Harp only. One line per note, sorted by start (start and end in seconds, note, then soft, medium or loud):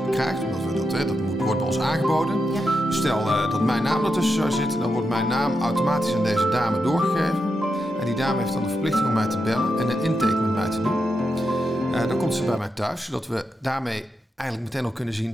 0.00 1.38 C3 medium
0.00 0.73 G3 soft
0.00 1.50 C4 soft
0.00 0.99 D4 soft
0.08 2.02 G4 soft
0.41 2.65 E4 soft
0.74 1.44 G3 soft
1.39 3.33 C3 medium
1.70 2.33 G3 soft
2.02 4.38 G4 soft
2.34 2.95 G3 soft
2.66 4.59 E4 medium
2.96 3.33 G3 medium
3.26 5.20 D3 medium
3.60 4.22 A3 medium
3.90 6.09 A4 medium
4.22 4.84 A3 medium
4.53 7.06 F4 medium
4.85 8.18 A3 medium
5.15 7.05 F3 medium
5.46 6.07 C4 medium
5.77 7.75 C5 medium
6.08 6.70 C4 medium
6.39 8.59 A4 medium
6.71 9.57 C4 medium
7.02 8.26 G3 medium
7.32 7.95 D4 soft
7.63 9.48 D5 medium
7.95 8.61 D4 soft
8.28 8.98 G3 medium
8.62 11.41 D4 soft
8.93 10.91 A2 medium
9.25 9.89 E3 soft
9.58 11.50 C4 medium
9.90 10.53 E3 soft
10.22 12.58 A3 medium
10.55 10.91 E3 soft
10.86 12.58 F2 medium
11.19 11.80 C3 medium
11.50 12.58 C4 medium
11.81 12.40 C3 soft
12.10 12.58 G3 medium
12.41 12.58 C3 soft